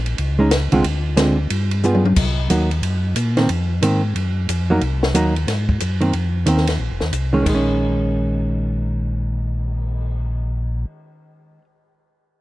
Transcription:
Already playing: tonewheel organ A#1
0.06 ride
0.18 tonewheel organ C#2, ride
0.39 hollow-body jazz guitar G#3 C#4 D#4
0.51 snare, hi-hat pedal, ride
0.72 tonewheel organ C2, hollow-body jazz guitar D3 G#3 C4 F4, ride
0.84 tonewheel organ D2, ride
1.17 hollow-body jazz guitar D3 G#3 C4 F4, snare, hi-hat pedal, ride
1.50 tonewheel organ G2, ride
1.71 ride
1.83 hollow-body jazz guitar G3 B3 F4 G#4, hi-hat pedal
1.95 high tom
2.05 high tom
2.16 tonewheel organ C2, kick, crash
2.50 tonewheel organ D#2, hollow-body jazz guitar F#3 A#3 D#4, hi-hat pedal, ride
2.71 ride
2.82 tonewheel organ F#2, ride
3.16 tonewheel organ A#2, hi-hat pedal, ride
3.37 hollow-body jazz guitar D#3 A#3 C4, snare, ride
3.49 tonewheel organ F2, ride
3.82 tonewheel organ G#2, hollow-body jazz guitar D#3 A#3 C4, hi-hat pedal, ride
4.15 tonewheel organ F#2, ride
4.49 tonewheel organ F2, hi-hat pedal, ride
4.70 hollow-body jazz guitar F#3 A#3 D#4
4.81 tonewheel organ C2, ride
5.03 snare
5.14 tonewheel organ D#2, hollow-body jazz guitar F#3 A#3 D#4, hi-hat pedal, ride
5.36 ride
5.47 tonewheel organ G#2, snare, ride
5.69 kick
5.80 tonewheel organ F#2, hi-hat pedal, ride
6.01 hollow-body jazz guitar D#3 A#3 C4, ride
6.13 tonewheel organ F2, ride
6.46 tonewheel organ D#2, hollow-body jazz guitar D#3 A#3 C4, hi-hat pedal, ride
6.58 snare
6.67 snare, ride
6.80 tonewheel organ A#1
6.91 tonewheel organ F1
7.00 tonewheel organ D#2, snare
7.12 tonewheel organ C2, hi-hat pedal, ride
7.33 hollow-body jazz guitar D#3 G#3 C#4
7.43 tonewheel organ A#1, hollow-body jazz guitar D#3, kick, crash
7.49 hollow-body jazz guitar G#3
7.55 hollow-body jazz guitar C#4
7.67 cymbal swell

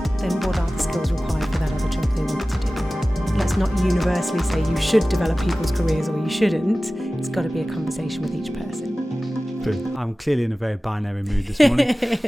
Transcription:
Already playing: analog synth pad G#3 D#5 G5
0.05 analog synth bass F1, kalimba F3, tine electric piano G#3 A#3 D#4 G4, analog synth pad C6, kick, closed hi-hat, low bongo, cabasa
0.19 closed hi-hat, cabasa
0.30 kalimba A#3, cabasa
0.43 analog synth bass F1, clap, closed hi-hat, high bongo, cabasa
0.55 kalimba F4, kick, clap, closed hi-hat, low conga, cabasa
0.67 closed hi-hat, low conga, cabasa
0.79 analog synth bass D#1, tine electric piano G#3 A#3 D#4 G4, kalimba F4, mid tom, low bongo, high conga, cabasa
0.92 closed hi-hat, high bongo, high conga, cabasa
1.04 analog synth bass F1, kalimba C4, kick, closed hi-hat, cabasa
1.17 kalimba C3, closed hi-hat, cabasa
1.29 analog synth bass F1, kick, mid tom, low bongo, high conga, cabasa
1.42 kalimba C4, clap, closed hi-hat, low bongo, high conga, cabasa
1.54 kick, clap, closed hi-hat, cabasa
1.66 analog synth bass F1, kalimba G#3, closed hi-hat, high bongo, low conga, cabasa
1.79 cabasa
1.92 kalimba C4, closed hi-hat, high conga, cabasa
2.03 analog synth bass A#1, tine electric piano G#3 C4 D4 G4, analog synth pad G#3 D5 G5, kalimba A#3, kick, closed hi-hat, low bongo, cabasa
2.17 closed hi-hat, cabasa
2.28 kalimba D4, cabasa
2.41 analog synth bass A#1, clap, closed hi-hat, high bongo, cabasa
2.53 kalimba A#4, kick, clap, closed hi-hat, low conga, cabasa
2.65 closed hi-hat, low conga, cabasa
2.77 analog synth bass G#1, tine electric piano G#3 C4 D4 G4, kalimba A#4, clap, low bongo, high conga, cabasa
2.91 closed hi-hat, high bongo, high conga, cabasa
3.02 analog synth bass A#1, kalimba F4, kick, closed hi-hat, cabasa
3.16 kalimba F3, closed hi-hat, mid tom, cabasa
3.27 analog synth bass A#1, mid tom, high conga, cabasa
3.41 kalimba F4, clap, closed hi-hat, cabasa
3.52 kick, clap, closed hi-hat, cabasa
3.64 analog synth bass A#1, kalimba D4, closed hi-hat, high conga, cabasa
3.76 high conga, cabasa
3.90 kalimba F4, closed hi-hat, cabasa
4.01 analog synth bass A#1, tine electric piano G#3 C4 D4 G4, kalimba A#3, clap, closed hi-hat, low bongo, cabasa
4.15 closed hi-hat, cabasa
4.26 kalimba D4, cabasa
4.39 analog synth bass A#1, clap, closed hi-hat, high bongo, cabasa
4.51 kalimba A#4, clap, closed hi-hat, low conga, cabasa
4.64 closed hi-hat, low conga, cabasa
4.76 analog synth bass G#1, tine electric piano G#3 C4 D4 G4, kalimba A#4, mid tom, low bongo, high conga, cabasa
4.89 closed hi-hat, high bongo, high conga, cabasa
5.01 analog synth bass A#1, kalimba F4, closed hi-hat, cabasa
5.14 kalimba F3, closed hi-hat, cabasa
5.25 analog synth bass A#1, kalimba D4, mid tom, high bongo, low bongo, high conga, cabasa
5.38 kalimba G#3, clap, closed hi-hat, low bongo, high conga, cabasa
5.51 clap, closed hi-hat, cabasa
5.64 analog synth bass A#1, kalimba F4, closed hi-hat, high bongo, low conga, cabasa
5.76 cabasa
5.88 kalimba F3, closed hi-hat, high conga, cabasa
6.00 kalimba F3, tine electric piano G#3 A#3 D#4 F4 G4, analog synth pad F4 C5 G5, cabasa
6.13 cabasa
6.25 kalimba A#3, open hi-hat, cabasa
6.38 cabasa
6.50 kalimba F4, cabasa
6.63 cabasa
6.74 kalimba F4, open hi-hat, cabasa
6.88 cabasa
6.99 kalimba C4, cabasa
7.12 kalimba C3, cabasa
7.24 open hi-hat, cabasa
7.37 kalimba C4, cabasa
7.49 cabasa
7.62 kalimba G#3, cabasa
7.74 open hi-hat, cabasa
7.87 kalimba C4, cabasa
7.99 kalimba F3, cabasa
8.12 cabasa
8.23 kalimba A#3, open hi-hat, cabasa
8.36 cabasa
8.48 kalimba F4, cabasa
8.61 cabasa
8.73 kalimba F4, open hi-hat, cabasa
8.86 cabasa
8.98 kalimba C4, cabasa
9.11 kalimba C3, cabasa
9.22 open hi-hat, cabasa
9.36 kalimba C4, cabasa
9.47 cabasa
9.60 kalimba G#3, cabasa
9.72 open hi-hat, cabasa
9.85 kalimba C4, cabasa

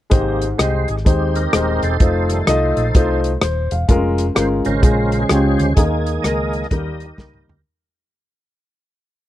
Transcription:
0.10 fingered electric bass G#1, upright piano G#2 G#3 D#4 G4 C5, tonewheel organ C3 A#3 G4, kick, closed hi-hat
0.42 closed hi-hat
0.58 fingered electric bass C2, upright piano G#3 D#4 G4 D#5, tonewheel organ C5, cross-stick, closed hi-hat
0.88 fingered electric bass G#1, tonewheel organ G#4, closed hi-hat
0.97 cross-stick
1.05 fingered electric bass D#2, upright piano G#3 D#4 G4 C5, tonewheel organ C4 D#4 G4, kick, closed hi-hat
1.35 tonewheel organ D#4 G4 A#4, closed hi-hat
1.53 fingered electric bass D#1, upright piano G#3 D#4 G4 C5, cross-stick, closed hi-hat
1.83 fingered electric bass E1, tonewheel organ D#4 A4 C5, closed hi-hat
2.00 fingered electric bass F1, upright piano A3 D#4 F4 C5, kick, closed hi-hat
2.30 tonewheel organ D#3 G3 A3, cross-stick, closed hi-hat
2.47 fingered electric bass C2, upright piano A3 D#4 F4 D#5, cross-stick, closed hi-hat
2.77 fingered electric bass A#1, closed hi-hat
2.95 fingered electric bass C2, upright piano A3 D#4 F4 C5, kick, closed hi-hat
3.24 closed hi-hat
3.41 fingered electric bass D#1, upright piano C5, cross-stick, closed hi-hat
3.71 fingered electric bass E1, upright piano F5, closed hi-hat
3.88 fingered electric bass F1, upright piano G#3 C#4 F4 A#4, kick, closed hi-hat
4.18 cross-stick, closed hi-hat
4.35 fingered electric bass G1, upright piano G#3 C#4 F4 A#4, tonewheel organ C5, cross-stick, closed hi-hat
4.65 fingered electric bass G#1, tonewheel organ C#3 G#3 C#4 A#4 C5, closed hi-hat
4.82 fingered electric bass A#1, upright piano G#3 C#4 F4 G#4, kick, closed hi-hat
5.12 closed hi-hat
5.21 tonewheel organ C#4 G#4
5.29 fingered electric bass C#2, upright piano G#3 C#4 F4 G4, cross-stick, closed hi-hat
5.58 fingered electric bass D2, tonewheel organ G4, closed hi-hat
5.74 fingered electric bass D#2, tonewheel organ D#3 G#3 A#3 D#4 G#4, upright piano D#3 G#3 A#3 D#4, kick, closed hi-hat
5.79 upright piano A#4
6.07 closed hi-hat
6.22 fingered electric bass C#2, upright piano G#3 A#3 D#4 A#4, tonewheel organ G#4 A#4 D#5, cross-stick, closed hi-hat
6.53 closed hi-hat
6.63 cross-stick
6.70 fingered electric bass D#2, tonewheel organ D#3 G3 A#3 G4 A#4 D#5, upright piano D#3 G3 A#3 D#4 A#4, kick, closed hi-hat
7.00 closed hi-hat
7.17 fingered electric bass C#2, upright piano G3 A#3 D#4 A#4, kick, snare
7.34 mid tom
7.48 fingered electric bass D2, floor tom

